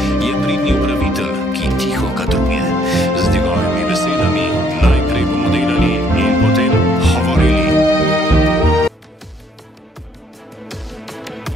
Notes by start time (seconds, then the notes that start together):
Already playing: G3 C4 D4 G4 C5 D5 D#5 G5
0.04 C2 D#4
0.36 C2 C4
0.68 C2 G4, taiko
0.98 C2 D#3 G3 C4 D#4 C5, taiko low
1.63 C2 G3 G4
1.94 C2 A3 D#4 A4
2.10 A#3 A#4
2.26 F1 F2 F3 A3 C4 F4 A4 C5 F5, taiko
2.59 F1 F2 G3 F4
2.91 F1 F2 F3 C4
3.23 F1 F2 A3 A4, taiko
3.55 F1 F2 F3 G3 A3 D#4 F4 D#5, taiko low
3.88 F3
4.19 F1 F2 C3 A4
4.51 F1 F2 D#3 F4
4.81 F1 F2 F3 A3 D4 A4 D5, taiko
5.13 F1 F2 G3 F4
5.44 F1 F2 F3 C4
5.76 F1 F2 A4, taiko
6.08 F1 F2 F3 A3 C4 F4 C5, taiko low
6.41 taiko low-mid
6.72 F1 F2 F3 A3 A4, taiko low-mid
7.03 F1 F2 A#3 F4 A#4, taiko low
7.20 C4 C5
7.34 D#2 G3 A#3 D#4 G4 A#4 D#5 G5, taiko
7.67 D#2 D#4
7.99 D#2 G3 A#3
8.31 D#2 F3 G4, taiko
8.61 D#2 D#3 D#4 A#4 A#5, taiko low